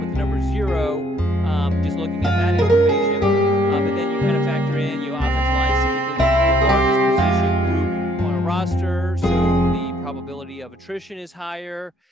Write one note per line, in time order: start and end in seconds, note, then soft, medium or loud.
0.00 0.12 F3 medium
0.00 0.61 G#3 medium
0.00 0.46 C4 soft
0.00 0.46 F4 soft
0.00 0.46 G#4 medium
0.14 0.81 C2 medium
0.14 1.15 C3 medium
0.67 1.08 C4 soft
0.67 1.08 F4 soft
0.67 1.09 G#4 medium
1.17 1.85 F2 medium
1.17 2.21 F3 medium
1.17 3.23 G#3 medium
1.71 2.20 C#4 medium
2.21 2.86 F#2 medium
2.21 2.71 F3 medium
2.21 2.58 F4 medium
2.58 2.69 G#4 medium
2.58 2.61 A#4 medium
2.70 3.20 C#4 medium
2.70 2.88 A#4 medium
2.89 3.21 G#4 medium
3.21 3.86 G2 loud
3.21 4.21 G3 medium
3.21 5.20 A#3 loud
3.21 4.67 G4 medium
3.72 4.20 C#4 medium
4.21 4.85 C#3 loud
4.21 4.70 G3 medium
4.72 5.19 C#4 medium
5.20 5.84 C2 loud
5.20 6.16 C3 medium
5.20 6.14 C4 loud
5.69 6.17 G#4 medium
6.18 6.83 C2 loud
6.18 7.14 C3 medium
6.18 7.20 C4 loud
6.18 6.49 E4 loud
6.62 6.68 G#4 medium
6.67 7.15 G3 medium
6.67 7.18 G4 loud
7.17 7.84 F2 loud
7.17 8.17 F3 medium
7.17 8.72 G#3 medium
7.17 8.67 F4 medium
7.67 8.17 C4 medium
8.19 8.67 G2 medium
8.19 8.69 F3 medium
8.71 9.19 F2 medium
8.71 9.21 C4 medium
9.22 9.70 F1 medium
9.22 9.69 F2 medium
9.22 9.70 C3 soft
9.22 9.70 F3 soft
9.22 9.70 G#3 soft
9.22 9.70 G#3 medium
9.22 9.70 C4 soft
9.22 9.70 F4 medium
9.22 9.70 G#4 medium